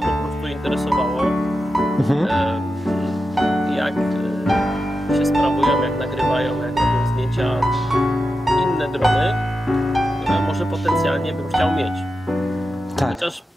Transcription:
0.02 0.63 D2 medium
0.02 0.92 A5 medium
0.66 1.18 F#3 soft
0.66 1.19 A3 soft
0.66 1.18 D4 soft
0.92 1.21 B5 medium
1.19 1.73 F#3 soft
1.19 1.74 A3 medium
1.19 1.74 D4 medium
1.19 1.76 C#6 medium
1.75 2.28 F#3 soft
1.75 2.28 A3 soft
1.75 2.29 D4 soft
1.75 2.31 B5 medium
2.30 2.84 F#2 medium
2.30 3.39 A5 medium
2.85 3.36 F#3 soft
2.85 3.36 A3 soft
2.85 3.36 D4 soft
3.37 3.91 F#3 soft
3.37 3.91 A3 soft
3.37 3.92 D4 medium
3.37 4.51 F#5 medium
3.96 4.48 F#3 soft
3.96 4.49 A3 soft
3.96 4.49 D4 soft
4.46 5.04 G2 medium
4.46 5.36 G5 medium
4.51 5.07 G1 medium
5.09 5.61 D3 soft
5.09 5.62 B3 medium
5.09 5.62 D4 medium
5.35 5.64 A5 loud
5.63 6.18 D3 medium
5.63 6.19 B3 medium
5.63 6.19 D4 medium
5.63 6.21 B5 loud
6.19 6.75 D3 medium
6.19 6.75 B3 soft
6.19 6.76 D4 medium
6.19 6.78 A5 loud
6.77 7.35 A#1 medium
6.77 7.63 A#5 loud
7.37 7.89 C#3 medium
7.37 7.89 C#4 soft
7.37 7.90 F#4 soft
7.62 7.92 B5 medium
7.91 8.46 C#3 medium
7.91 8.46 C#4 medium
7.91 8.46 F#4 medium
7.91 8.49 C#6 loud
8.47 9.03 C#3 medium
8.47 9.04 C#4 medium
8.47 9.04 F#4 medium
8.47 9.06 A#5 loud
9.02 9.62 A1 medium
9.02 9.96 F#5 loud
9.67 10.24 C#3 medium
9.67 10.24 C#4 medium
9.67 10.24 F#4 medium
9.95 10.27 G5 medium
10.26 10.89 G2 medium
10.26 10.90 A5 medium
10.88 11.53 E3 soft
10.88 11.54 B3 soft
10.88 11.54 E4 medium
10.88 11.56 B5 medium
11.54 12.25 F#2 medium
11.54 13.15 F#5 medium
12.27 12.92 F#3 soft
12.27 12.93 B3 soft
12.27 12.93 D4 soft
12.96 13.15 F#2 medium

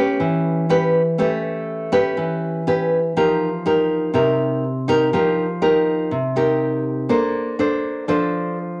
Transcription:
0.00 0.17 A3 medium
0.00 0.65 C#4 medium
0.00 0.65 G4 medium
0.00 0.66 B4 medium
0.20 1.16 E3 medium
0.69 1.01 C#4 medium
0.69 1.01 G4 medium
0.69 1.01 B4 medium
1.18 2.15 A3 medium
1.18 1.88 C#4 medium
1.18 1.89 G4 medium
1.18 1.89 B4 medium
1.92 2.62 C#4 medium
1.92 2.62 G4 medium
1.92 2.62 B4 medium
2.17 3.13 E3 medium
2.67 2.98 C#4 medium
2.67 2.99 G4 medium
2.67 2.99 B4 medium
3.17 4.12 F3 medium
3.17 3.48 D#4 medium
3.17 3.48 G4 medium
3.17 3.48 A#4 medium
3.66 4.10 D#4 medium
3.66 4.11 G4 soft
3.66 4.11 A#4 medium
4.14 5.10 C3 medium
4.14 4.63 D#4 soft
4.14 4.63 G4 soft
4.14 4.63 A#4 medium
4.88 5.09 D#4 medium
4.88 5.09 G4 medium
4.88 5.09 A#4 medium
5.13 6.09 F3 medium
5.13 5.45 D#4 medium
5.13 5.45 G4 soft
5.13 5.45 A#4 medium
5.62 6.11 D#4 medium
5.62 6.11 G4 medium
5.62 6.11 A#4 medium
6.11 7.07 C3 medium
6.36 7.08 D#4 medium
6.36 7.08 G4 medium
6.36 7.08 A#4 medium
7.09 8.06 A#3 medium
7.09 7.55 D4 soft
7.09 7.55 A4 soft
7.09 7.55 C5 medium
7.59 8.04 D4 medium
7.59 8.05 A4 medium
7.59 8.05 C5 medium
8.08 8.80 F3 medium
8.08 8.57 D4 soft
8.08 8.57 A4 soft
8.08 8.58 C5 medium

